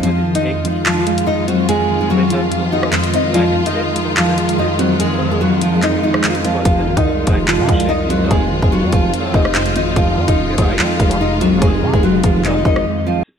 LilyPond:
<<
  \new Staff \with { instrumentName = "Nylon-string guitar" } { \time 4/4 \key f \phrygian \tempo 4 = 145 <f f'>8. <ees' ees''>4~ <ees' ees''>16 <f f'>4 <ees' ees''>8 <ges ges'>8 | <aes aes'>8. <aes aes'>16 <ges ges'>8 <f f'>8 r8 <ees' ees''>8 <c' c''>8 <ees' ees''>8 | <f f'>8. <ees' ees''>4~ <ees' ees''>16 <f f'>4 <ees' ees''>8 <ges ges'>8 | <aes aes'>8. <aes aes'>16 <ges ges'>8 <f f'>8 <ees' ees''>8 <ees' ees''>4 <f f'>8 |
<f f'>8. <ees' ees''>4~ <ees' ees''>16 <f f'>4 <ees' ees''>8 <ges ges'>8 | <aes aes'>8. <aes aes'>16 <ges ges'>8 <f f'>8 r8 <ees' ees''>8 <c' c''>8 <ees' ees''>8 | <f f'>8. <ees' ees''>4~ <ees' ees''>16 <f f'>4 <ees' ees''>8 <ges ges'>8 | <aes aes'>8. <aes aes'>16 <ges ges'>8 <f f'>8 <ees' ees''>8 <ees' ees''>4 <f f'>8 | }
  \new Staff \with { instrumentName = "String section" } { \clef bass \time 4/4 \key f \phrygian << { f'1~ | f'1~ | f'1~ | f'1 |
f'1~ | f'1~ | f'1~ | f'1 | } \\ { <ees aes>1~ | <ees aes>1~ | <ees aes>1~ | <ees aes>1~ |
<ees aes>1~ | <ees aes>1 | <ees aes>1~ | <ees aes>1 | } >> }
  \new Staff \with { instrumentName = "Synth keys" } { \clef bass \time 4/4 \key f \phrygian f,8 ees8 f,8 f8 f,8 aes8 f,8 c'8 | f,8 ees8 f,8 f8 f,8 aes8 f,8 c'8 | f,8 ees8 f,8 f8 f,8 aes8 f,8 c'8 | f,8 ees8 f,8 f8 f,8 aes8 f,8 c'8 |
f,8 ees8 f,8 f8 f,8 aes8 f,8 c'8 | f,8 ees8 f,8 f8 f,8 aes8 f,8 c'8 | f,8 ees8 f,8 f8 f,8 aes8 f,8 c'8 | f,8 ees8 f,8 f8 f,8 aes8 f,8 c'8 | }
  \new Staff \with { instrumentName = "808-style bass" } { \clef bass \time 4/4 \key f \phrygian r1 | r1 | r1 | r1 |
f,,8 aes,,16 c,8. f,,8. c16 c,4. | f,,8 aes,,16 f,,8 f,16 f,,8 r8 f,,4 aes,,8 | f,,8 f,16 ees,,8. f,,8 f,8 f,,4 c,16 f,,16 | f,,8 c16 f,,8. f,,4 aes,,8 r4 | }
  \new DrumStaff \with { instrumentName = "Drums" } \drummode { \time 4/4 hh8. hh16 r8 hh8 hc8 hh16 hh16 r8 hh8 | hh4 r8 hh8 hh8. ss16 <hc hh>16 hh16 hh8 | hh8. hh16 r8 hh8 hc8 hh16 hh16 r8 hh8 | hh4 r8 hh8 <hc hh>8. ss16 <hc hh>16 hh16 hh8 |
<hh bd>8. <hh bd>16 r8 <hh bd>8 hc8 <hh bd>16 hh16 r8 hh8 | <hh bd>8. bd16 r8 <hh bd>8 hh8 bd16 ss16 <hc hh>16 hh16 hh8 | <hh bd>8. <hh bd>16 r8 <hh bd>8 hc8 <hh bd>16 hh16 r8 hh8 | <hh bd>8. bd16 r8 <hh bd>8 <hc hh>8 bd16 ss16 r4 | }
>>